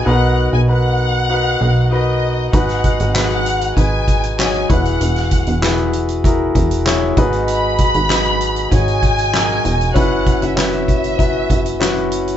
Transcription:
<<
  \new Staff \with { instrumentName = "Violin section" } { \time 4/4 \key gis \minor \tempo 4 = 97 fis''8. gis''16 fis''2 dis''4 | fis''4 fis''4 gis''4 gis''8 fis''8~ | fis''4. r2 r8 | b''2 gis''2 |
fis''8. e''16 e''2~ e''8 r8 | }
  \new Staff \with { instrumentName = "Grand piano" } { \time 4/4 \key gis \minor <dis' fis' ais' b'>8. r16 <dis' fis' ais' b'>8. r16 <dis' fis' ais' b'>8. r16 <dis' fis' ais' b'>8. r16 | <dis' fis' gis' b'>8. r16 <dis' fis' gis' b'>8. r16 <dis' fis' gis' b'>8. r16 <dis' fis' gis' cis''>8 <e' fis' gis' b'>8~ | <e' fis' gis' b'>8 r8 <e' fis' gis' b'>8. r16 <e' fis' gis' ais'>8. r16 <e' fis' gis' cis''>8 <dis' fis' gis' b'>8~ | <dis' fis' gis' b'>8 r8 <dis' fis' gis' b'>8. r16 <dis' fis' gis' cis''>8. r16 <dis' fis' gis' ais'>8. r16 |
<cis' e' fis' b'>8. r16 <cis' e' fis' b'>8. r16 <cis' e' fis' b'>8. r16 <cis' e' fis' b'>8. r16 | }
  \new Staff \with { instrumentName = "Grand piano" } { \clef bass \time 4/4 \key gis \minor b,4. r2 r8 | gis,4. r2 e8~ | e4 r2 r8 gis,8~ | gis,4 r2. |
r1 | }
  \new Staff \with { instrumentName = "Analog synth bass" } { \clef bass \time 4/4 \key gis \minor b,,8. b,,4.~ b,,16 b,,4. | gis,,8. gis,,4~ gis,,16 gis,,4. e,,8 | e,,8. e,,4.~ e,,16 e,,4 gis,,8~ | gis,,8. gis,,4~ gis,,16 gis,,4. e,,8 |
fis,,8. fis,,4.~ fis,,16 fis,,4. | }
  \new DrumStaff \with { instrumentName = "Drums" } \drummode { \time 4/4 r4 r4 r4 r4 | <hh bd>16 <hh sn>16 <hh bd>16 hh16 <hc sn>16 hh16 hh16 hh16 <hh bd>8 <hh bd>16 hh16 <hc sn>16 hh16 <hh bd>16 hh16 | hh16 <hh sn>16 <hh bd>16 hh16 <hc sn>16 hh16 hh16 hh16 <hh bd>8 <hh bd>16 hh16 <hc sn>8 <hh bd>16 hh16 | hh8 <hh bd>16 hh16 <hc sn>16 hh16 hh16 hh16 <hh bd>16 hh16 <hh bd>16 hh16 <hc sn>8 hh16 hh16 |
<hh bd>8 <hh bd>16 hh16 <hc sn>16 hh16 <hh bd>16 hh16 <hh bd>8 <hh bd>16 hh16 <hc sn>16 hh16 hh16 hh16 | }
>>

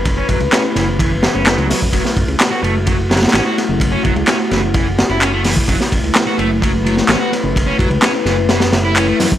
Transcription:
<<
  \new Staff \with { instrumentName = "Ambient pad" } { \time 4/4 \key fis \minor \tempo 4 = 128 << { b'1 | fis'1~ | fis'1 | b'1~ |
b'1 | } \\ { <a e'>1~ | <a e'>1~ | <a e'>1~ | <a e'>1~ |
<a e'>1 | } >> }
  \new Staff \with { instrumentName = "Distorted electric guitar" } { \time 4/4 \key fis \minor r16 cis'16 fis16 r16 cis'16 r16 e16 r16 e16 r16 e16 cis'16 a16 fis16 fis16 r16 | fis16 r4 fis'16 a16 r16 fis16 r16 fis16 r16 cis'16 fis'16 r8 | r16 cis'16 fis16 r16 cis'16 r16 e16 r16 e16 r8 e'16 cis'16 a16 e16 r16 | fis16 r4 fis'16 a16 r16 fis16 r16 fis16 r16 cis'16 fis'16 r8 |
r16 cis'16 fis16 r16 cis'16 r16 e16 r16 e16 r8 e'16 cis'16 a16 e16 r16 | }
  \new Staff \with { instrumentName = "Analog synth bass" } { \clef bass \time 4/4 \key fis \minor fis,,16 r16 fis,,16 cis,16 r8 fis,,4 r16 fis,,8 cis,16 r16 fis,16 | fis,,16 r16 fis,,16 cis,16 r8 fis,,4~ fis,,16 r16 a,,16 r8 fis,,16~ | fis,,16 r16 fis,,16 cis,16 r8 fis,,4 r16 fis,,4 r16 | fis,,16 r16 fis,,16 cis,16 r8 fis,,4~ fis,,16 r16 a,,16 r8 fis,,16~ |
fis,,16 r16 fis,,16 cis,16 r8 fis,,4 fis,,8. r16 fis,16 fis,16 | }
  \new DrumStaff \with { instrumentName = "Drums" } \drummode { \time 4/4 <bd cymr>8 <bd cymr>16 cymr16 <hc cymr sn>8 <cymr sn>8 <bd cymr>8 <cymr sn>8 <hc cymr sn>16 cymr16 <hho sn>16 bd16 | <bd cymr>16 sn16 <bd cymr>16 cymr16 <hc cymr sn>8 cymr8 <bd cymr>8 <cymr sn>32 <cymr sn>32 <cymr sn>32 <cymr sn>32 <hc cymr sn>8 <cymr sn>8 | <bd cymr>8 <bd cymr>16 cymr16 <hc cymr sn>8 <cymr sn>8 <bd cymr>8 <cymr sn>8 <hc cymr>8 <hho sn>16 bd16 | <bd cymr>16 sn16 <bd cymr>16 cymr16 <hc cymr sn>8 cymr8 <bd cymr>8 cymr16 sn16 <hc cymr sn>8 <cymr sn>8 |
<bd cymr>8 <bd cymr>16 cymr16 <hc cymr sn>8 <cymr sn>8 <cymr sn>16 <cymr sn>16 <cymr sn>8 <hc cymr>8 <hho sn>16 bd16 | }
>>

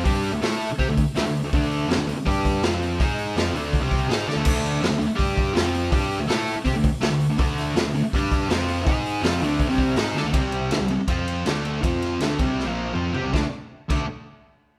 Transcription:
<<
  \new Staff \with { instrumentName = "Distorted electric guitar" } { \time 4/4 \key d \minor \tempo 4 = 163 <g d' g'>8. <d a>16 <a e' a'>8. r16 <c' g'>16 <d a>8 r16 <d a>16 <d a>8 <d a>16 | <d a d'>4 <f c'>16 <d a>16 <d a>16 r16 <g d' g'>4 <f c' f'>4 | <gis dis' gis'>4 <f c' f'>8 <d a d'>8. <c g c'>8. <gis ees' gis'>8 <d' a'>16 <d a>16 | <d a d'>4 <f c'>16 <d a>16 <d a>16 r16 <g d' g'>4 <f c' f'>4 |
<g d' g'>8. <d a>16 <a e' a'>8. r16 <c' g'>16 <d a>8 r16 <d a>16 <d a>8 <d a>16 | <d a d'>4 <f c'>16 <d a>16 <d a>16 r16 <g d' g'>4 <f c' f'>4 | <gis dis' gis'>4 <f c' f'>8 <d a d'>8. <c g c'>8. <gis ees' gis'>8 <d' a'>16 <d a>16 | <c g c'>4 <d a>16 <c g>16 <c g>16 r16 <f c' f'>4 <d a d'>4 |
<f c' f'>4 <d a d'>8 <c g c'>8. <bes, f bes>8. <f c' f'>8 <c' g'>16 <c g>16 | <d a d'>16 r4 r16 <d a d'>8 r2 | }
  \new Staff \with { instrumentName = "Picked electric bass" } { \clef bass \time 4/4 \key d \minor g,8. d,16 a,8. r16 c16 d,8 r16 d,16 d,8 d,16 | d,4 f,16 d,16 d,16 r16 g,4 f,4 | gis,4 f,8 d,8. c,8. gis,8 d16 d,16 | d,4 f,16 d,16 d,16 r16 g,4 f,4 |
g,8. d,16 a,8. r16 c16 d,8 r16 d,16 d,8 d,16 | d,4 f,16 d,16 d,16 r16 g,4 f,4 | gis,4 f,8 d,8. c,8. gis,8 d16 d,16 | c,4 d,16 c,16 c,16 r16 f,4 d,4 |
f,4 d,8 c,8. bes,,8. f,8 c16 c,16 | d,16 r4 r16 d,8 r2 | }
  \new DrumStaff \with { instrumentName = "Drums" } \drummode { \time 4/4 <hho bd>8 hho8 <hho sn>8 hho8 <hho bd>8 <hho bd>8 <hho sn>8 hho8 | <hho bd>8 hho8 <hho sn>8 hho8 <hho bd>8 <hho bd>8 <hho sn>8 hho8 | <hho bd>8 hho8 <hho sn>8 hho8 <hho bd>8 <hho bd>8 <hho sn>8 sn8 | <cymc bd>8 hho8 <hho sn>8 hho8 <hho bd>8 <hho bd>8 <hho sn>8 hho8 |
<hho bd>8 hho8 <hho sn>8 hho8 <hho bd>8 <hho bd>8 <hho sn>8 hho8 | <hho bd>8 <hho sn>8 <hho sn>8 hho8 <hho bd>8 <hho bd>8 <hho sn>16 sn16 hho8 | <hho bd>8 hho8 <hho sn>8 hho8 <hho bd>8 <hho bd>8 <hho sn>8 sn8 | <bd cymr>8 cymr8 <cymr sn>8 cymr8 <bd cymr>8 cymr8 <cymr sn>8 cymr8 |
<bd cymr>8 <cymr sn>8 <cymr sn>8 <bd cymr>8 sn4 toml8 tomfh8 | <bd sn>4 r8 <cymc bd>8 r4 r4 | }
>>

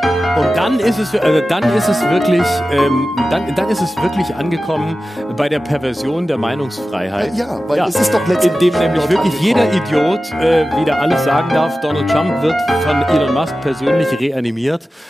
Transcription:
<<
  \new Staff \with { instrumentName = "Upright piano" } { \time 2/4 \key aes \major \tempo 4 = 76 g''16 f''16 ees''16 des''8. c''8 | d''16 ees''16 f''16 ees''16 f''8 c'''8 | bes''8. aes''16 bes''16 aes''8 g''16 | aes''2~ |
aes''4 r4 | <ees' aes' c''>16 des''16 ees''16 des''16 <aes' c'' ees''>8 bes''8 | <c'' ees'' aes''>8 f''8. g''16 aes''16 f''16 | <c'' e'' g''>16 aes''16 g''8. e''8 f''16 |
g''16 f''16 ees''16 des''8. c''8 | }
  \new Staff \with { instrumentName = "Upright piano" } { \time 2/4 \key aes \major f,8 <aes c' f'>8 c,8 <aes c' f'>8 | bes,8 <aes d' f'>8 f,8 <aes d' f'>8 | ees,8 <aes c' ees'>8 ees,8 <g des' ees'>8 | aes,8 <aes c' ees'>8 ees,8 <aes c' ees'>8 |
aes,8 <aes c' ees'>8 ees,8 <aes c' ees'>8 | aes,8 <aes c' ees'>8 ees,8 <aes c' ees'>8 | aes,8 <aes c' ees'>8 ees,8 <aes c' ees'>8 | c8 <bes c' e'>8 g,8 <bes c' e'>8 |
f,8 <aes c' f'>8 c,8 <aes c' f'>8 | }
>>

